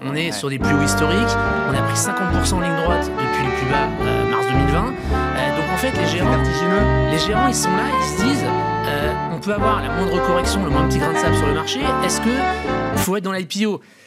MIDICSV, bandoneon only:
0, 0, Header, 1, 2, 480
1, 0, Start_track
1, 0, Tempo, 559701
1, 529, Time_signature, 4, 2, 24, 8
1, 11200, End_track
2, 0, Start_track
2, 0, Title_t, "Bandoneon"
2, 0, Program_c, 0, 23
2, 535, Note_on_c, 0, 70, 100
2, 541, Note_on_c, 0, 58, 73
2, 1464, Note_off_c, 0, 70, 0
2, 1467, Note_off_c, 0, 58, 0
2, 1495, Note_on_c, 0, 73, 83
2, 1500, Note_on_c, 0, 61, 59
2, 1719, Note_off_c, 0, 73, 0
2, 1722, Note_off_c, 0, 61, 0
2, 1748, Note_on_c, 0, 71, 85
2, 1755, Note_on_c, 0, 59, 74
2, 1967, Note_off_c, 0, 71, 0
2, 1971, Note_off_c, 0, 59, 0
2, 1990, Note_on_c, 0, 71, 82
2, 1995, Note_on_c, 0, 59, 70
2, 2096, Note_off_c, 0, 71, 0
2, 2099, Note_off_c, 0, 59, 0
2, 2233, Note_on_c, 0, 73, 87
2, 2235, Note_on_c, 0, 61, 71
2, 2450, Note_off_c, 0, 73, 0
2, 2451, Note_off_c, 0, 61, 0
2, 2482, Note_on_c, 0, 62, 82
2, 2483, Note_on_c, 0, 74, 102
2, 2585, Note_off_c, 0, 62, 0
2, 2586, Note_off_c, 0, 74, 0
2, 2723, Note_on_c, 0, 69, 76
2, 2723, Note_on_c, 0, 81, 106
2, 2934, Note_off_c, 0, 69, 0
2, 2935, Note_off_c, 0, 81, 0
2, 2960, Note_on_c, 0, 79, 103
2, 2963, Note_on_c, 0, 67, 77
2, 3173, Note_off_c, 0, 79, 0
2, 3175, Note_off_c, 0, 67, 0
2, 3194, Note_on_c, 0, 69, 69
2, 3195, Note_on_c, 0, 81, 102
2, 3299, Note_off_c, 0, 69, 0
2, 3299, Note_off_c, 0, 81, 0
2, 3433, Note_on_c, 0, 67, 72
2, 3434, Note_on_c, 0, 79, 99
2, 4110, Note_off_c, 0, 67, 0
2, 4111, Note_off_c, 0, 79, 0
2, 4394, Note_on_c, 0, 60, 75
2, 4408, Note_on_c, 0, 72, 94
2, 4607, Note_off_c, 0, 60, 0
2, 4632, Note_on_c, 0, 62, 65
2, 4637, Note_off_c, 0, 72, 0
2, 4644, Note_on_c, 0, 74, 82
2, 4846, Note_off_c, 0, 62, 0
2, 4852, Note_off_c, 0, 74, 0
2, 4861, Note_on_c, 0, 66, 68
2, 4876, Note_on_c, 0, 78, 87
2, 4967, Note_off_c, 0, 66, 0
2, 4978, Note_off_c, 0, 78, 0
2, 5110, Note_on_c, 0, 62, 63
2, 5119, Note_on_c, 0, 74, 85
2, 5213, Note_off_c, 0, 62, 0
2, 5220, Note_off_c, 0, 74, 0
2, 5351, Note_on_c, 0, 63, 76
2, 5354, Note_on_c, 0, 75, 89
2, 6263, Note_off_c, 0, 63, 0
2, 6265, Note_off_c, 0, 75, 0
2, 6305, Note_on_c, 0, 78, 112
2, 6307, Note_on_c, 0, 66, 79
2, 6409, Note_off_c, 0, 78, 0
2, 6410, Note_off_c, 0, 66, 0
2, 6545, Note_on_c, 0, 81, 98
2, 6548, Note_on_c, 0, 69, 73
2, 6761, Note_off_c, 0, 69, 0
2, 6782, Note_off_c, 0, 81, 0
2, 6788, Note_on_c, 0, 84, 102
2, 6789, Note_on_c, 0, 72, 85
2, 6891, Note_off_c, 0, 72, 0
2, 6891, Note_off_c, 0, 84, 0
2, 7024, Note_on_c, 0, 82, 95
2, 7026, Note_on_c, 0, 70, 78
2, 7129, Note_off_c, 0, 82, 0
2, 7130, Note_off_c, 0, 70, 0
2, 7259, Note_on_c, 0, 81, 82
2, 7266, Note_on_c, 0, 69, 73
2, 7943, Note_off_c, 0, 81, 0
2, 7946, Note_off_c, 0, 69, 0
2, 8229, Note_on_c, 0, 60, 74
2, 8246, Note_on_c, 0, 72, 99
2, 8334, Note_off_c, 0, 60, 0
2, 8347, Note_off_c, 0, 72, 0
2, 8466, Note_on_c, 0, 58, 56
2, 8476, Note_on_c, 0, 70, 80
2, 8572, Note_off_c, 0, 58, 0
2, 8579, Note_off_c, 0, 70, 0
2, 8713, Note_on_c, 0, 60, 67
2, 8718, Note_on_c, 0, 72, 91
2, 8928, Note_off_c, 0, 60, 0
2, 8931, Note_off_c, 0, 72, 0
2, 8952, Note_on_c, 0, 58, 56
2, 8953, Note_on_c, 0, 70, 86
2, 9056, Note_off_c, 0, 58, 0
2, 9057, Note_off_c, 0, 70, 0
2, 9202, Note_on_c, 0, 60, 70
2, 9203, Note_on_c, 0, 72, 90
2, 9304, Note_off_c, 0, 60, 0
2, 9305, Note_off_c, 0, 72, 0
2, 9439, Note_on_c, 0, 62, 76
2, 9442, Note_on_c, 0, 74, 102
2, 9488, Note_off_c, 0, 62, 0
2, 9490, Note_off_c, 0, 74, 0
2, 9559, Note_on_c, 0, 75, 87
2, 9561, Note_on_c, 0, 63, 70
2, 9882, Note_off_c, 0, 75, 0
2, 9883, Note_off_c, 0, 63, 0
2, 10150, Note_on_c, 0, 60, 74
2, 10156, Note_on_c, 0, 72, 98
2, 10364, Note_off_c, 0, 60, 0
2, 10368, Note_off_c, 0, 72, 0
2, 10402, Note_on_c, 0, 62, 58
2, 10405, Note_on_c, 0, 74, 76
2, 10503, Note_off_c, 0, 62, 0
2, 10505, Note_off_c, 0, 74, 0
2, 10623, Note_on_c, 0, 78, 97
2, 10629, Note_on_c, 0, 66, 76
2, 10727, Note_off_c, 0, 78, 0
2, 10732, Note_off_c, 0, 66, 0
2, 10863, Note_on_c, 0, 60, 64
2, 10863, Note_on_c, 0, 72, 81
2, 11077, Note_off_c, 0, 60, 0
2, 11077, Note_off_c, 0, 72, 0
2, 11107, Note_on_c, 0, 74, 95
2, 11112, Note_on_c, 0, 62, 74
2, 11200, Note_off_c, 0, 62, 0
2, 11200, Note_off_c, 0, 74, 0
2, 11200, End_track
0, 0, End_of_file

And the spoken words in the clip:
On est sur des plus hauts historiques. On a pris 50% en ligne droite depuis le plus bas euh, mars 2020. Euh, donc, en fait, les gérants. vertigineux. Les gérants, ils sont là, ils se disent on peut avoir la moindre correction, le moins petit grain de sable sur le marché. Est-ce que faut être dans l'IPO